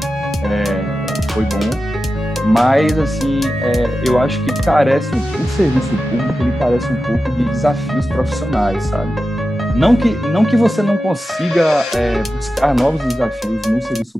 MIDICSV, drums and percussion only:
0, 0, Header, 1, 2, 480
1, 0, Start_track
1, 0, Key_signature, 4, "minor"
1, 0, Tempo, 425532
1, 21, Time_signature, 4, 2, 24, 8
1, 15816, End_track
2, 0, Start_track
2, 0, Title_t, "Drums"
2, 21, Note_on_c, 9, 42, 90
2, 134, Note_off_c, 9, 42, 0
2, 381, Note_on_c, 9, 42, 71
2, 494, Note_off_c, 9, 42, 0
2, 741, Note_on_c, 9, 42, 84
2, 853, Note_off_c, 9, 42, 0
2, 1220, Note_on_c, 9, 42, 63
2, 1301, Note_off_c, 9, 42, 0
2, 1301, Note_on_c, 9, 42, 64
2, 1381, Note_off_c, 9, 42, 0
2, 1381, Note_on_c, 9, 42, 62
2, 1460, Note_on_c, 9, 38, 123
2, 1461, Note_off_c, 9, 42, 0
2, 1461, Note_on_c, 9, 42, 86
2, 1466, Note_on_c, 9, 39, 97
2, 1573, Note_off_c, 9, 38, 0
2, 1574, Note_off_c, 9, 42, 0
2, 1579, Note_off_c, 9, 39, 0
2, 1701, Note_on_c, 9, 42, 87
2, 1813, Note_off_c, 9, 42, 0
2, 1820, Note_on_c, 9, 38, 66
2, 1933, Note_off_c, 9, 38, 0
2, 1941, Note_on_c, 9, 42, 87
2, 2054, Note_off_c, 9, 42, 0
2, 2301, Note_on_c, 9, 42, 76
2, 2414, Note_off_c, 9, 42, 0
2, 2661, Note_on_c, 9, 42, 89
2, 2774, Note_off_c, 9, 42, 0
2, 2901, Note_on_c, 9, 38, 113
2, 2901, Note_on_c, 9, 42, 83
2, 2907, Note_on_c, 9, 39, 94
2, 3014, Note_off_c, 9, 38, 0
2, 3014, Note_off_c, 9, 42, 0
2, 3020, Note_off_c, 9, 39, 0
2, 3261, Note_on_c, 9, 42, 74
2, 3374, Note_off_c, 9, 42, 0
2, 3621, Note_on_c, 9, 42, 87
2, 3734, Note_off_c, 9, 42, 0
2, 3861, Note_on_c, 9, 42, 87
2, 3973, Note_off_c, 9, 42, 0
2, 4221, Note_on_c, 9, 42, 72
2, 4334, Note_off_c, 9, 42, 0
2, 4581, Note_on_c, 9, 42, 86
2, 4693, Note_off_c, 9, 42, 0
2, 5061, Note_on_c, 9, 42, 45
2, 5062, Note_on_c, 9, 37, 93
2, 5141, Note_off_c, 9, 42, 0
2, 5141, Note_on_c, 9, 42, 52
2, 5175, Note_off_c, 9, 37, 0
2, 5182, Note_on_c, 9, 37, 62
2, 5221, Note_off_c, 9, 42, 0
2, 5221, Note_on_c, 9, 42, 57
2, 5294, Note_off_c, 9, 37, 0
2, 5334, Note_off_c, 9, 42, 0
2, 13460, Note_on_c, 9, 42, 86
2, 13573, Note_off_c, 9, 42, 0
2, 13820, Note_on_c, 9, 42, 72
2, 13933, Note_off_c, 9, 42, 0
2, 14180, Note_on_c, 9, 42, 83
2, 14293, Note_off_c, 9, 42, 0
2, 14420, Note_on_c, 9, 38, 111
2, 14420, Note_on_c, 9, 42, 80
2, 14426, Note_on_c, 9, 39, 90
2, 14533, Note_off_c, 9, 38, 0
2, 14533, Note_off_c, 9, 42, 0
2, 14539, Note_off_c, 9, 39, 0
2, 14781, Note_on_c, 9, 42, 71
2, 14894, Note_off_c, 9, 42, 0
2, 15141, Note_on_c, 9, 42, 85
2, 15254, Note_off_c, 9, 42, 0
2, 15381, Note_on_c, 9, 42, 87
2, 15494, Note_off_c, 9, 42, 0
2, 15741, Note_on_c, 9, 42, 74
2, 15816, Note_off_c, 9, 42, 0
2, 15816, End_track
0, 0, End_of_file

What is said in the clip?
É, foi bom mas assim é, eu acho que carece o serviço público ele carece um pouco de desafios profissionais sabe não que não que você não consiga é, buscar novos desafios no serviço